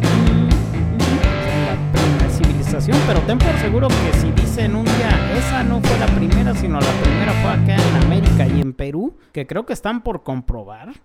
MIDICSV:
0, 0, Header, 1, 4, 480
1, 0, Start_track
1, 0, Tempo, 483871
1, 1466, Time_signature, 4, 2, 24, 8
1, 8556, End_track
2, 0, Start_track
2, 0, Title_t, "Overdriven electric guitar"
2, 0, Program_c, 0, 29
2, 19, Note_on_c, 0, 52, 68
2, 20, Note_on_c, 0, 45, 65
2, 239, Note_off_c, 0, 45, 0
2, 239, Note_off_c, 0, 52, 0
2, 262, Note_on_c, 0, 45, 58
2, 270, Note_on_c, 0, 52, 77
2, 472, Note_off_c, 0, 45, 0
2, 484, Note_off_c, 0, 52, 0
2, 484, Note_on_c, 0, 45, 71
2, 494, Note_on_c, 0, 52, 76
2, 711, Note_off_c, 0, 45, 0
2, 716, Note_off_c, 0, 52, 0
2, 731, Note_on_c, 0, 45, 68
2, 743, Note_on_c, 0, 52, 74
2, 955, Note_off_c, 0, 45, 0
2, 961, Note_off_c, 0, 52, 0
2, 984, Note_on_c, 0, 45, 69
2, 985, Note_on_c, 0, 52, 70
2, 1193, Note_off_c, 0, 45, 0
2, 1197, Note_on_c, 0, 43, 77
2, 1201, Note_off_c, 0, 52, 0
2, 1207, Note_on_c, 0, 50, 85
2, 1209, Note_on_c, 0, 55, 89
2, 1433, Note_off_c, 0, 43, 0
2, 1442, Note_off_c, 0, 50, 0
2, 1443, Note_off_c, 0, 55, 0
2, 1445, Note_on_c, 0, 43, 76
2, 1452, Note_on_c, 0, 50, 79
2, 1453, Note_on_c, 0, 55, 77
2, 1676, Note_off_c, 0, 43, 0
2, 1679, Note_off_c, 0, 50, 0
2, 1685, Note_off_c, 0, 55, 0
2, 1688, Note_on_c, 0, 43, 61
2, 1691, Note_on_c, 0, 50, 75
2, 1913, Note_off_c, 0, 43, 0
2, 1914, Note_off_c, 0, 50, 0
2, 1931, Note_on_c, 0, 50, 73
2, 1932, Note_on_c, 0, 43, 67
2, 2154, Note_off_c, 0, 50, 0
2, 2155, Note_off_c, 0, 43, 0
2, 2172, Note_on_c, 0, 43, 64
2, 2181, Note_on_c, 0, 50, 71
2, 2391, Note_off_c, 0, 43, 0
2, 2399, Note_off_c, 0, 50, 0
2, 2403, Note_on_c, 0, 43, 72
2, 2412, Note_on_c, 0, 50, 76
2, 2630, Note_off_c, 0, 43, 0
2, 2635, Note_off_c, 0, 50, 0
2, 2642, Note_on_c, 0, 43, 63
2, 2651, Note_on_c, 0, 50, 69
2, 2870, Note_off_c, 0, 43, 0
2, 2874, Note_off_c, 0, 50, 0
2, 2883, Note_on_c, 0, 43, 65
2, 2885, Note_on_c, 0, 50, 69
2, 3110, Note_off_c, 0, 43, 0
2, 3112, Note_off_c, 0, 50, 0
2, 3137, Note_on_c, 0, 43, 55
2, 3144, Note_on_c, 0, 50, 74
2, 3358, Note_off_c, 0, 43, 0
2, 3361, Note_off_c, 0, 50, 0
2, 3373, Note_on_c, 0, 38, 70
2, 3379, Note_on_c, 0, 50, 80
2, 3382, Note_on_c, 0, 45, 77
2, 3605, Note_off_c, 0, 38, 0
2, 3608, Note_off_c, 0, 50, 0
2, 3609, Note_off_c, 0, 45, 0
2, 3619, Note_on_c, 0, 38, 70
2, 3620, Note_on_c, 0, 45, 66
2, 3838, Note_off_c, 0, 38, 0
2, 3839, Note_off_c, 0, 45, 0
2, 3862, Note_on_c, 0, 38, 58
2, 3869, Note_on_c, 0, 45, 74
2, 4080, Note_off_c, 0, 38, 0
2, 4084, Note_off_c, 0, 45, 0
2, 4099, Note_on_c, 0, 38, 63
2, 4101, Note_on_c, 0, 45, 78
2, 4319, Note_off_c, 0, 38, 0
2, 4320, Note_off_c, 0, 45, 0
2, 4330, Note_on_c, 0, 38, 62
2, 4331, Note_on_c, 0, 45, 79
2, 4540, Note_off_c, 0, 38, 0
2, 4544, Note_off_c, 0, 45, 0
2, 4552, Note_on_c, 0, 38, 62
2, 4556, Note_on_c, 0, 45, 71
2, 4785, Note_off_c, 0, 38, 0
2, 4787, Note_off_c, 0, 45, 0
2, 4812, Note_on_c, 0, 38, 61
2, 4821, Note_on_c, 0, 45, 77
2, 5035, Note_off_c, 0, 38, 0
2, 5040, Note_off_c, 0, 45, 0
2, 5046, Note_on_c, 0, 48, 83
2, 5055, Note_on_c, 0, 55, 95
2, 5058, Note_on_c, 0, 60, 85
2, 5282, Note_off_c, 0, 48, 0
2, 5287, Note_off_c, 0, 55, 0
2, 5288, Note_off_c, 0, 60, 0
2, 5299, Note_on_c, 0, 55, 77
2, 5302, Note_on_c, 0, 48, 72
2, 5303, Note_on_c, 0, 60, 88
2, 5528, Note_off_c, 0, 55, 0
2, 5530, Note_off_c, 0, 48, 0
2, 5530, Note_off_c, 0, 60, 0
2, 5547, Note_on_c, 0, 48, 62
2, 5553, Note_on_c, 0, 55, 66
2, 5763, Note_off_c, 0, 48, 0
2, 5766, Note_off_c, 0, 55, 0
2, 5791, Note_on_c, 0, 48, 67
2, 5793, Note_on_c, 0, 55, 62
2, 6005, Note_off_c, 0, 48, 0
2, 6006, Note_off_c, 0, 55, 0
2, 6029, Note_on_c, 0, 48, 66
2, 6031, Note_on_c, 0, 55, 75
2, 6237, Note_off_c, 0, 48, 0
2, 6242, Note_off_c, 0, 55, 0
2, 6249, Note_on_c, 0, 48, 72
2, 6254, Note_on_c, 0, 55, 79
2, 6474, Note_off_c, 0, 48, 0
2, 6477, Note_off_c, 0, 55, 0
2, 6496, Note_on_c, 0, 48, 66
2, 6507, Note_on_c, 0, 55, 73
2, 6718, Note_off_c, 0, 48, 0
2, 6724, Note_off_c, 0, 55, 0
2, 6747, Note_on_c, 0, 55, 73
2, 6748, Note_on_c, 0, 48, 66
2, 6962, Note_off_c, 0, 48, 0
2, 6963, Note_off_c, 0, 55, 0
2, 6966, Note_on_c, 0, 45, 89
2, 6973, Note_on_c, 0, 52, 77
2, 6977, Note_on_c, 0, 57, 101
2, 7203, Note_off_c, 0, 45, 0
2, 7206, Note_off_c, 0, 52, 0
2, 7208, Note_off_c, 0, 57, 0
2, 7218, Note_on_c, 0, 45, 73
2, 7223, Note_on_c, 0, 52, 79
2, 7227, Note_on_c, 0, 57, 90
2, 7435, Note_off_c, 0, 52, 0
2, 7439, Note_off_c, 0, 45, 0
2, 7447, Note_on_c, 0, 52, 73
2, 7451, Note_on_c, 0, 45, 66
2, 7453, Note_off_c, 0, 57, 0
2, 7674, Note_off_c, 0, 52, 0
2, 7676, Note_off_c, 0, 45, 0
2, 7693, Note_on_c, 0, 45, 67
2, 7700, Note_on_c, 0, 52, 78
2, 7917, Note_off_c, 0, 45, 0
2, 7918, Note_off_c, 0, 52, 0
2, 7929, Note_on_c, 0, 45, 67
2, 7930, Note_on_c, 0, 52, 69
2, 8155, Note_off_c, 0, 45, 0
2, 8156, Note_off_c, 0, 52, 0
2, 8172, Note_on_c, 0, 45, 77
2, 8180, Note_on_c, 0, 52, 85
2, 8397, Note_off_c, 0, 45, 0
2, 8401, Note_off_c, 0, 52, 0
2, 8423, Note_on_c, 0, 45, 63
2, 8426, Note_on_c, 0, 52, 74
2, 8556, Note_off_c, 0, 45, 0
2, 8556, Note_off_c, 0, 52, 0
2, 8556, End_track
3, 0, Start_track
3, 0, Title_t, "Picked electric bass"
3, 0, Program_c, 1, 34
3, 14, Note_on_c, 1, 33, 82
3, 168, Note_off_c, 1, 33, 0
3, 269, Note_on_c, 1, 33, 79
3, 418, Note_off_c, 1, 33, 0
3, 511, Note_on_c, 1, 33, 89
3, 659, Note_off_c, 1, 33, 0
3, 755, Note_on_c, 1, 28, 78
3, 902, Note_off_c, 1, 28, 0
3, 1000, Note_on_c, 1, 40, 82
3, 1146, Note_off_c, 1, 40, 0
3, 1227, Note_on_c, 1, 31, 70
3, 1376, Note_off_c, 1, 31, 0
3, 1467, Note_on_c, 1, 31, 76
3, 1616, Note_off_c, 1, 31, 0
3, 1698, Note_on_c, 1, 31, 78
3, 1850, Note_off_c, 1, 31, 0
3, 1924, Note_on_c, 1, 29, 84
3, 2080, Note_off_c, 1, 29, 0
3, 2177, Note_on_c, 1, 26, 76
3, 2329, Note_off_c, 1, 26, 0
3, 2426, Note_on_c, 1, 31, 85
3, 2576, Note_off_c, 1, 31, 0
3, 2664, Note_on_c, 1, 31, 74
3, 2814, Note_off_c, 1, 31, 0
3, 2905, Note_on_c, 1, 31, 77
3, 3055, Note_off_c, 1, 31, 0
3, 3135, Note_on_c, 1, 31, 73
3, 3288, Note_off_c, 1, 31, 0
3, 3384, Note_on_c, 1, 26, 82
3, 3534, Note_off_c, 1, 26, 0
3, 3638, Note_on_c, 1, 26, 83
3, 3784, Note_off_c, 1, 26, 0
3, 3882, Note_on_c, 1, 26, 78
3, 4027, Note_off_c, 1, 26, 0
3, 4102, Note_on_c, 1, 26, 83
3, 4253, Note_off_c, 1, 26, 0
3, 4341, Note_on_c, 1, 26, 79
3, 4492, Note_off_c, 1, 26, 0
3, 4584, Note_on_c, 1, 33, 77
3, 4735, Note_off_c, 1, 33, 0
3, 4834, Note_on_c, 1, 33, 76
3, 4982, Note_off_c, 1, 33, 0
3, 5062, Note_on_c, 1, 36, 73
3, 5213, Note_off_c, 1, 36, 0
3, 5315, Note_on_c, 1, 36, 83
3, 5462, Note_off_c, 1, 36, 0
3, 5547, Note_on_c, 1, 36, 83
3, 5696, Note_off_c, 1, 36, 0
3, 5793, Note_on_c, 1, 34, 74
3, 5941, Note_off_c, 1, 34, 0
3, 6027, Note_on_c, 1, 31, 87
3, 6177, Note_off_c, 1, 31, 0
3, 6271, Note_on_c, 1, 36, 85
3, 6419, Note_off_c, 1, 36, 0
3, 6520, Note_on_c, 1, 36, 73
3, 6666, Note_off_c, 1, 36, 0
3, 6758, Note_on_c, 1, 31, 80
3, 6905, Note_off_c, 1, 31, 0
3, 6992, Note_on_c, 1, 33, 78
3, 7141, Note_off_c, 1, 33, 0
3, 7231, Note_on_c, 1, 33, 83
3, 7380, Note_off_c, 1, 33, 0
3, 7476, Note_on_c, 1, 33, 90
3, 7623, Note_off_c, 1, 33, 0
3, 7723, Note_on_c, 1, 33, 83
3, 7869, Note_off_c, 1, 33, 0
3, 7951, Note_on_c, 1, 33, 81
3, 8100, Note_off_c, 1, 33, 0
3, 8197, Note_on_c, 1, 33, 89
3, 8345, Note_off_c, 1, 33, 0
3, 8430, Note_on_c, 1, 28, 78
3, 8556, Note_off_c, 1, 28, 0
3, 8556, End_track
4, 0, Start_track
4, 0, Title_t, "Drums"
4, 30, Note_on_c, 9, 46, 49
4, 40, Note_on_c, 9, 38, 105
4, 129, Note_off_c, 9, 46, 0
4, 139, Note_off_c, 9, 38, 0
4, 268, Note_on_c, 9, 36, 89
4, 367, Note_off_c, 9, 36, 0
4, 508, Note_on_c, 9, 36, 101
4, 513, Note_on_c, 9, 46, 45
4, 607, Note_off_c, 9, 36, 0
4, 612, Note_off_c, 9, 46, 0
4, 985, Note_on_c, 9, 46, 48
4, 995, Note_on_c, 9, 38, 99
4, 1084, Note_off_c, 9, 46, 0
4, 1094, Note_off_c, 9, 38, 0
4, 1226, Note_on_c, 9, 36, 95
4, 1325, Note_off_c, 9, 36, 0
4, 1466, Note_on_c, 9, 46, 52
4, 1565, Note_off_c, 9, 46, 0
4, 1940, Note_on_c, 9, 46, 50
4, 1950, Note_on_c, 9, 38, 104
4, 2039, Note_off_c, 9, 46, 0
4, 2049, Note_off_c, 9, 38, 0
4, 2179, Note_on_c, 9, 36, 85
4, 2278, Note_off_c, 9, 36, 0
4, 2417, Note_on_c, 9, 46, 46
4, 2419, Note_on_c, 9, 36, 92
4, 2516, Note_off_c, 9, 46, 0
4, 2518, Note_off_c, 9, 36, 0
4, 2894, Note_on_c, 9, 46, 42
4, 2904, Note_on_c, 9, 38, 102
4, 2994, Note_off_c, 9, 46, 0
4, 3004, Note_off_c, 9, 38, 0
4, 3137, Note_on_c, 9, 36, 67
4, 3236, Note_off_c, 9, 36, 0
4, 3375, Note_on_c, 9, 46, 50
4, 3377, Note_on_c, 9, 36, 100
4, 3474, Note_off_c, 9, 46, 0
4, 3476, Note_off_c, 9, 36, 0
4, 3858, Note_on_c, 9, 46, 43
4, 3868, Note_on_c, 9, 38, 102
4, 3957, Note_off_c, 9, 46, 0
4, 3967, Note_off_c, 9, 38, 0
4, 4101, Note_on_c, 9, 36, 84
4, 4200, Note_off_c, 9, 36, 0
4, 4341, Note_on_c, 9, 36, 92
4, 4342, Note_on_c, 9, 46, 46
4, 4440, Note_off_c, 9, 36, 0
4, 4441, Note_off_c, 9, 46, 0
4, 4818, Note_on_c, 9, 46, 48
4, 4828, Note_on_c, 9, 38, 100
4, 4918, Note_off_c, 9, 46, 0
4, 4927, Note_off_c, 9, 38, 0
4, 5064, Note_on_c, 9, 36, 89
4, 5163, Note_off_c, 9, 36, 0
4, 5305, Note_on_c, 9, 46, 52
4, 5404, Note_off_c, 9, 46, 0
4, 5786, Note_on_c, 9, 46, 50
4, 5795, Note_on_c, 9, 38, 94
4, 5885, Note_off_c, 9, 46, 0
4, 5895, Note_off_c, 9, 38, 0
4, 5930, Note_on_c, 9, 38, 28
4, 6029, Note_off_c, 9, 38, 0
4, 6029, Note_on_c, 9, 36, 87
4, 6128, Note_off_c, 9, 36, 0
4, 6271, Note_on_c, 9, 36, 95
4, 6274, Note_on_c, 9, 46, 45
4, 6370, Note_off_c, 9, 36, 0
4, 6373, Note_off_c, 9, 46, 0
4, 6750, Note_on_c, 9, 46, 45
4, 6760, Note_on_c, 9, 38, 98
4, 6850, Note_off_c, 9, 46, 0
4, 6859, Note_off_c, 9, 38, 0
4, 6990, Note_on_c, 9, 36, 96
4, 7090, Note_off_c, 9, 36, 0
4, 7228, Note_on_c, 9, 46, 49
4, 7328, Note_off_c, 9, 46, 0
4, 7712, Note_on_c, 9, 46, 45
4, 7722, Note_on_c, 9, 38, 105
4, 7811, Note_off_c, 9, 46, 0
4, 7821, Note_off_c, 9, 38, 0
4, 7953, Note_on_c, 9, 36, 84
4, 8053, Note_off_c, 9, 36, 0
4, 8196, Note_on_c, 9, 36, 105
4, 8200, Note_on_c, 9, 46, 47
4, 8295, Note_off_c, 9, 36, 0
4, 8300, Note_off_c, 9, 46, 0
4, 8556, End_track
0, 0, End_of_file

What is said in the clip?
Mm, o sea, en la primer civilización. Pero ten por seguro que si dicen un día, esa no fue la primera, sino la primera fue acá en América y en Perú, que creo que están por comprobar